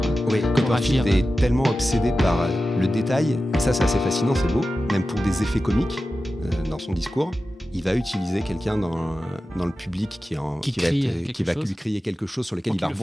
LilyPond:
<<
  \new Staff \with { instrumentName = "Tine electric piano" } { \time 4/4 \key g \dorian \tempo 4 = 111 << { r2. <bes' g''>8 <a' f''>16 <f' d''>16 | r1 | r1 | r2 r8 f''16 g''16 <a' f'' g''>16 <g' e''>16 a''8 |
r1 | r2. <d'' bes''>8 <bes' g''>16 <a' f''>16 | } \\ { <bes d' f' a' d''>8 r16 <bes d' f' a' d''>4. r4. r16 | <bes, bes d' f' g' d''>8 r2 <bes d' f' g' d''>8 <bes d' f' g' d''>8 r8 | <bes f' g' c''>4. r4 <bes f' g' aes' a'>4 r8 | <a e' f' c''>4. r2 <bes f' a' d''>8~ |
<bes f' a' d''>4 r4. <bes f' a' d''>4 r8 | <bes f' g' d''>4. r4 <bes f' g' d''>4 r8 | } >> }
  \new Staff \with { instrumentName = "Tine electric piano" } { \clef bass \time 4/4 \key g \dorian bes,4 r2. | r1 | c4. r2 r8 | r2. r8 bes,8~ |
bes,4 r2. | bes,4. r2 r8 | }
  \new Staff \with { instrumentName = "Horn section" } { \time 4/4 \key g \dorian r1 | r1 | <g f' c''>16 r16 <g f' bes'>16 r16 <c bes g'>16 r16 <c bes g'>8 <g f' bes'>16 r16 <c bes g'>8 r4 | r1 |
<c' a' c''>16 r16 <f d' bes'>16 r16 <f d' a'>16 r16 <g e' g'>8 <f d' a'>16 r16 <f d' bes'>8 r4 | r1 | }
  \new Staff \with { instrumentName = "Analog synth bass" } { \clef bass \time 4/4 \key g \dorian bes,,8 r16 bes,,16 r8 bes,,8 a,,8 bes,,8 r16 a,,16 g,,16 f,,16 | bes,,8 r2 bes,,8 bes,,8 r8 | c,8 r16 c,16 r8 bes,,8 c,8 bes,,8 r16 c,16 bes,,16 c,16 | f,,8 r16 f,,16 r8 a,,8 e,,8 f,,8 r8 bes,,8~ |
bes,,8 r16 bes,,16 r8 bes,,8 a,,8 bes,,8 r16 a,,16 g,,16 f,,16 | bes,,8 r16 bes,,16 r8 bes,,8 d,8 bes,,8 r8 f,,8 | }
  \new DrumStaff \with { instrumentName = "Drums" } \drummode { \time 4/4 hh16 hh16 hh8 <hh sn tamb>8 hh8 <hh bd>8 <hh bd>8 <hh sn tamb>8 hh8 | <cymc bd sn>4 r4 r8 <bd sn>8 <cymc bd sn>4 | <hh bd>16 hh16 hh8 <hh ss>8 hh8 <hh bd>8 <hh bd>8 <hh ss>8 hh8 | <hh bd>16 hh16 hh16 bd16 <hh ss>8 <hh bd>8 hh8 hh8 <hh ss>8 <hh bd>8 |
r4 r4 r4 r4 | r4 r4 r4 r4 | }
>>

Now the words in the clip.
euh, Oui, Copperfield agir, est hein. tellement obsédé par euh, le détail, et ça c'est assez fascinant, c'est beau, même pour des effets comiques euh, dans son discours. Il va utiliser quelqu'un dans, dans le public qui, en, Qui va, être- qui va lui crier quelque chose sur lequel il va le fasse.